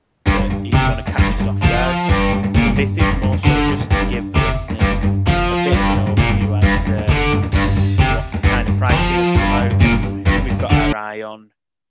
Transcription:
0.26 G2, kick, open hi-hat, tambourine
0.39 G2
0.51 G2
0.72 C3, kick, snare, open hi-hat, tambourine
0.84 muted overdriven electric guitar stroke
0.97 tambourine
1.07 muted overdriven electric guitar stroke
1.18 G2, kick, open hi-hat, tambourine
1.29 muted overdriven electric guitar stroke
1.40 G2, tambourine
1.63 F3, kick, snare, open hi-hat, tambourine
1.87 tambourine
2.09 G2, kick, open hi-hat, tambourine
2.34 G2
2.44 G2
2.54 A#2, kick, snare, open hi-hat, tambourine
2.66 G2
2.77 G2, tambourine
3.00 G2, kick, open hi-hat, tambourine
3.12 muted overdriven electric guitar stroke
3.22 G2, tambourine
3.33 muted overdriven electric guitar stroke
3.44 D3, kick, snare, open hi-hat, tambourine
3.68 G2, tambourine
3.81 muted overdriven electric guitar stroke
3.90 G2, kick, open hi-hat, tambourine
4.03 G2
4.13 G2
4.35 C3, kick, snare, open hi-hat, tambourine
4.47 muted overdriven electric guitar stroke
4.60 tambourine
4.70 muted overdriven electric guitar stroke
4.81 G2, kick, open hi-hat, tambourine
4.93 muted overdriven electric guitar stroke
5.04 G2, tambourine
5.26 F3, kick, snare, open hi-hat, tambourine
5.50 tambourine
5.71 G2, kick, open hi-hat, tambourine
5.95 G2, tambourine
6.07 G2
6.17 A#2, kick, snare, open hi-hat, tambourine
6.30 G2
6.41 G2, tambourine
6.62 G2, kick, open hi-hat, tambourine
6.76 muted overdriven electric guitar stroke
6.86 G2, tambourine
6.99 muted overdriven electric guitar stroke
7.08 D3, kick, snare, open hi-hat, tambourine
7.30 G2, tambourine
7.43 muted overdriven electric guitar stroke
7.52 G2, kick, tambourine, crash
7.66 G2
7.77 G2
7.98 C3, kick, snare, open hi-hat, tambourine
8.10 muted overdriven electric guitar stroke
8.22 tambourine
8.34 muted overdriven electric guitar stroke
8.43 G2, kick, open hi-hat, tambourine
8.56 muted overdriven electric guitar stroke
8.68 G2, tambourine
8.89 F3, kick, snare, open hi-hat, tambourine
9.13 tambourine
9.34 G2, kick, open hi-hat, tambourine
9.60 G2
9.71 G2
9.80 A#2, kick, snare, open hi-hat, tambourine
9.93 G2
10.03 G2, tambourine
10.26 G2, kick, open hi-hat, tambourine
10.38 muted overdriven electric guitar stroke
10.49 G2, tambourine
10.60 muted overdriven electric guitar stroke
10.70 D3, kick, snare, open hi-hat, tambourine

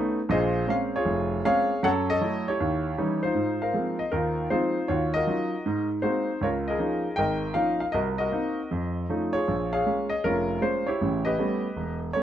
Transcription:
Already playing: A3 B3 C#4 D#4
0.29 A#1 A#2 G#4 C5 D#5
0.67 G#3 A#3 C4 C#4 F5
0.96 F4 G#4 C#5
1.05 F1
1.45 G#3 A#3 C4 C#4 G#4 C#5 F5
1.83 F#2 F#3 A4 C#5 F#5
2.10 A4 D#5
2.21 F#3 A3 E4
2.48 E4 G4 C#5
2.60 D#2
2.98 E3 G3 C#4 D#4
3.23 D#4 F4 C5
3.35 G#2
3.62 A#4 C5 F5
3.73 F3 G#3 A#3 C4
3.99 D#5
4.12 D#2 D#4 F4 A#4
4.50 F3 G#3 A#3 C4 D#4 F4 C5
4.88 D#2 F4 F#4 C#5
5.14 F#4 A#4 D#5
5.27 F#3 C#4 D#4 F4
5.66 G#2
6.02 G#3 A#3 C4 D#4 F#4 C5
6.41 C#2 F4 A#4 C#5
6.68 G#4 A#4 D#5
6.79 F3 A#3 C#4 D#4
7.16 G#1 A#4 D#5 G5
7.54 F3 A#3 C#4 D#4 F5
7.80 F5
7.92 C2 F#4 A#4 D#5
8.18 F#4 A#4 D#5
8.32 A#3 C4 D#4
8.71 F2
9.09 F3 A3 C#4 D#4
9.33 F4 G#4 C#5
9.48 A#1
9.73 G#4 C#5 F5
9.86 G#3 A#3 C#4
10.10 D#5
10.24 F1 C#4 F4 A#4
10.61 G#3 A#3 C#4 C5
10.87 E4 G4 C#5
11.01 A1 C#3
11.25 G4 B4 D#5
11.38 G3 A3 B3 C#4
11.76 E1
12.13 G3 A3 B3 C#4 C#5

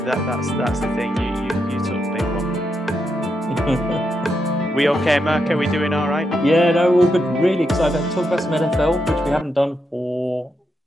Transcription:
Already playing: G3 A#3 D4 G4 A4 D5
0.13 G2 D3 G3 A#3 D4 A4, cross-stick, shaker
0.32 shaker
0.47 G3 A#3 D4 A4, shaker
0.67 kick, shaker
0.81 G3 A#3 D4 G4 A4 D5, shaker
1.00 shaker
1.16 A4, kick
1.35 shaker
1.50 G2 D3 G3 A#3 D4 A4, cross-stick, shaker
1.70 shaker
1.85 G3 A#3 D4 A4
2.04 shaker
2.18 D3 F3 A3 D4 E4 F4 A4 D5, kick, shaker
2.39 shaker
2.53 A3 D4 E4 A4, shaker
2.73 shaker
2.88 D3 F3 D4 E4 A4, cross-stick, shaker
3.07 shaker
3.22 D4 E4 A4, shaker
3.42 shaker
3.56 F3 A3 D4 E4 F4 D5, kick, shaker
3.60 A4
3.75 shaker
3.92 A4
4.11 shaker
4.25 D3 F3 A3 D4 E4 A4, cross-stick, shaker
4.45 shaker
4.59 D4 E4 A4
4.79 shaker
4.93 G2 D3 G3 A#3 D4 G4 A4 D5
5.29 G3 A#3 D4 A4
5.64 G2 D3 G3 A#3 D4 A4
5.97 G3 A#3 D4 A4
6.31 G3 C4 E4 G4 E5
6.67 G4
7.00 C3 G3 C4 E4 G4
7.34 C4 E4 G4
7.69 D3 F3 D4 E4 F4 A4 E5, kick, crash, shaker
7.90 shaker
8.03 A3 D4 E4 A4
8.23 shaker
8.37 F3 D4 E4 A4, cross-stick, shaker
8.57 shaker
8.73 A3, kick, shaker
8.92 shaker
9.06 D4 F4 A4 C5, kick, shaker
9.25 shaker

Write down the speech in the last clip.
That that's that's the mm. thing. You you you took the big one. We okay, Mark? Are we doing all right? yeah, no, all good. Really excited about talk about some NFL, which we haven't done for